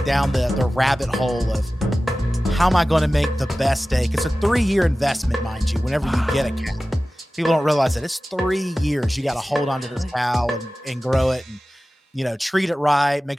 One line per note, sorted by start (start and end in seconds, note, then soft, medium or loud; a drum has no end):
0.08 0.29 C2 medium
0.08 cabasa soft
0.23 cajon bass medium
0.23 cajon slap soft
0.23 open hi-hat soft
0.34 0.55 G1 medium
0.34 kick loud
0.34 cabasa medium
0.49 open hi-hat medium
0.49 low conga medium
0.49 cabasa soft
0.61 0.96 A#1 medium
0.61 kick loud
0.61 cabasa soft
0.87 cajon slap medium
0.87 cabasa medium
1.02 1.35 A#1 medium
1.02 open hi-hat soft
1.02 cabasa soft
1.13 cross-stick medium
1.13 low conga medium
1.13 cabasa soft
1.29 open hi-hat soft
1.40 1.75 A#1 medium
1.40 cabasa medium
1.55 kick medium
1.55 open hi-hat soft
1.55 cabasa soft
1.66 cabasa soft
1.81 2.14 A#1 loud
1.81 open hi-hat soft
1.81 low conga medium
1.81 cabasa soft
1.92 kick loud
1.92 cabasa medium
2.08 cajon bass medium
2.08 cross-stick medium
2.08 open hi-hat soft
2.08 cabasa soft
2.19 2.39 A#1 medium
2.19 cabasa soft
2.34 open hi-hat soft
2.45 2.66 F1 medium
2.45 low conga medium
2.45 cabasa medium
2.60 cajon slap medium
2.60 open hi-hat medium
2.60 cabasa soft
2.71 3.07 D2 medium
2.71 kick loud
2.71 cabasa soft
2.98 cajon slap medium
2.98 cabasa medium
3.13 3.46 D2 medium
3.13 cabasa soft
3.24 cross-stick medium
3.24 cabasa soft
3.50 3.86 D2 medium
3.50 cajon bass medium
3.50 cajon slap medium
3.50 cabasa medium
3.65 kick loud
3.65 cabasa soft
3.77 cabasa soft
3.91 4.25 D2 medium
4.03 cabasa medium
4.18 cajon bass medium
4.18 kick medium
4.18 cross-stick medium
4.18 cabasa soft
4.29 4.50 D2 medium
4.29 cabasa soft
4.44 cajon bass medium
4.44 cajon slap soft
4.55 4.76 A1 medium
4.55 kick medium
4.55 cabasa medium
4.70 cabasa soft
4.82 5.17 D2 medium
4.82 kick loud
4.82 cabasa soft
5.08 cajon slap medium
5.08 cabasa medium
5.23 5.56 D2 medium
5.23 cabasa soft
5.34 cross-stick medium
5.34 cabasa soft
5.61 5.96 D2 medium
5.61 cabasa medium
5.76 kick medium
5.76 cabasa soft
5.87 cabasa soft
6.02 6.35 D2 medium
6.13 kick medium
6.13 cabasa medium
6.28 cajon bass medium
6.28 cross-stick medium
6.28 cabasa soft
6.40 6.60 D2 medium
6.40 cabasa soft
6.66 6.87 A1 medium
6.66 cabasa medium
6.80 cajon slap medium
6.80 cabasa soft
6.92 kick loud
6.92 cabasa soft
7.19 cabasa medium
7.34 cabasa soft
7.45 cross-stick medium
7.45 cabasa soft
7.71 cabasa medium
7.86 kick medium
7.86 cabasa soft
7.97 cabasa soft
8.24 cabasa medium
8.39 kick medium
8.39 cross-stick medium
8.39 cabasa soft
8.50 cabasa soft
8.76 kick medium
8.76 cabasa medium
8.91 cabasa soft
9.03 kick loud
9.03 cabasa soft
9.18 cabasa soft
9.29 cabasa medium
9.44 cabasa soft
9.56 cross-stick medium
9.56 cabasa soft
9.82 cabasa medium
9.97 kick soft
9.97 cabasa soft
10.08 cabasa soft
10.23 cabasa soft
10.34 kick medium
10.34 cabasa medium
10.49 cross-stick medium
10.49 cabasa soft
10.60 cabasa soft
10.75 cabasa soft
10.87 cabasa medium
11.02 cabasa soft
11.13 kick medium
11.13 floor tom medium
11.13 crash medium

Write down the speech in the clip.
down the the rabbit hole of how am I going to make the best steak? It's a three year investment, mind you. Whenever wow. you get a cow, people don't realize that it's three years. You got to hold on to this cow and, and grow it and, you know, treat it right, make